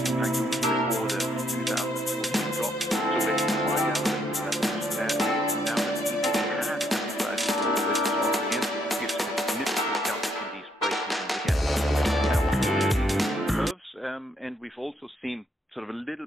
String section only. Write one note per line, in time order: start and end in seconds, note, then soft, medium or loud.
0.00 2.30 C3 medium
0.00 2.30 A#3 medium
0.00 2.30 E4 medium
0.06 4.59 C5 medium
2.35 6.88 D2 medium
2.35 6.88 D3 medium
2.35 6.88 F3 medium
4.63 6.89 D5 medium
6.92 10.31 C3 medium
6.92 10.31 A#3 medium
6.92 10.31 E4 medium
6.92 10.31 D5 medium
11.48 13.71 D3 medium
11.48 13.71 F3 medium
11.48 13.71 A3 medium
11.48 13.71 C4 medium